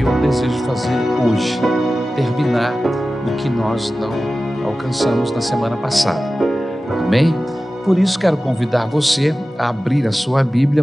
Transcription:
<<
  \new Staff \with { instrumentName = "Upright piano" } { \time 4/4 \key b \major \tempo 4 = 67 << { r1 | r2 r8 gis''8 eis''16 dis''16 cis''8 | r1 | } \\ { <b dis' fis' b'>2 <b dis' fis' b'>4. <cis' eis' gis' cis''>8~ | <cis' eis' gis' cis''>4. r8 <cis' eis' gis' ais'>4. <cis' eis' gis' ais'>8 | <b dis' fis' b'>1 | } >> }
  \new Staff \with { instrumentName = "Upright piano" } { \clef bass \time 4/4 \key b \major <b,, fis,>2.~ <b,, fis,>8 <cis, gis,>8~ | <cis, gis,>2.~ <cis, gis,>8 r8 | b,,1 | }
  \new Staff \with { instrumentName = "String section" } { \time 4/4 \key b \major <b, fis dis' b' fis''>2.~ <b, fis dis' b' fis''>8 <cis, cis gis eis' gis'>8~ | <cis, cis gis eis' gis'>1 | <b, fis dis' b' fis''>1 | }
  \new Staff \with { instrumentName = "Steel-string acoustic guitar" } { \time 4/4 \key b \major <b, fis b dis' fis'>8 <b dis' fis'>8 <b, fis b dis' fis'>8 <b dis' fis'>8 <fis b dis' fis'>4 <b, fis b dis' fis'>8 <cis' eis' gis'>8 | <cis gis cis' eis' gis'>8 <cis' eis' gis'>8 <cis gis cis' eis' gis'>8 <cis' eis' gis'>8 <gis cis' eis' gis'>4 <cis gis cis' eis' gis'>8 <cis' eis' gis'>8 | <b, fis b dis' b'>1 | }
>>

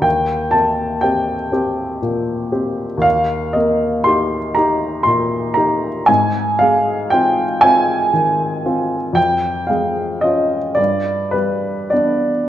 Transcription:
\new Staff \with { instrumentName = "Grand piano" } { \time 6/8 \key ees \lydian \tempo 4. = 39 << { g''8 a''8 g''8 r4. | \key aes \lydian f''8 ees''8 c'''8 bes''8 c'''8 bes''8 | aes''8 f''8 g''8 aes''4. | g''8 f''8 ees''8 d''8 b'8 d''8 | } \\ { ees,8 bes8 <c' g'>8 <c' g'>8 bes,8 <c' g'>8 | ees,8 bes8 <ees' g'>8 <ees' g'>8 bes,8 <ees' g'>8 | aes,8 aes8 <c' f'>8 <c' f'>8 ees8 <c' f'>8 | f,8 aes8 <des' f'>8 g,8 g8 <b d'>8 | } >> }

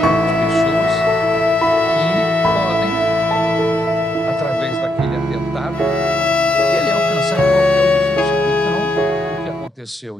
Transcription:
<<
  \new Staff \with { instrumentName = "Violin" } { \time 3/4 \key cis \minor \tempo 4 = 75 e''2.~ | e''2~ e''8. r16 | r4 e''2 | cis''4 gis'4. r8 | }
  \new Staff \with { instrumentName = "String section" } { \time 3/4 \key cis \minor <e a' e''>2.~ | <e a' e''>2. | <e gis' cis''>2.~ | <e gis' cis''>2. | }
  \new Staff \with { instrumentName = "Upright piano" } { \time 3/4 \key cis \minor << { cis'''2 b''4 | b''4 a''4 r4 | r2. | r2. | } \\ { \tuplet 3/2 { a,,8 e''8 e'8 e''8 a'8 e''8 e'8 e''8 e'8 } | \tuplet 3/2 { a,,8 e''8 e'8 e''8 a'8 e''8 e'8 e''8 e'8 } | cis,4 <e' gis' cis''>4 <e' gis' cis''>4 | cis,4 <e' gis' cis''>4 <e' gis' cis''>4 | } >> }
  \new Staff \with { instrumentName = "Cello" } { \time 3/4 \key cis \minor e'4 fis'8 e'8 fis'4 | e'2~ e'8 r8 | e'4 fis'8 e'8 gis'4 | fis'4 e'4 fis'8 e'8 | }
>>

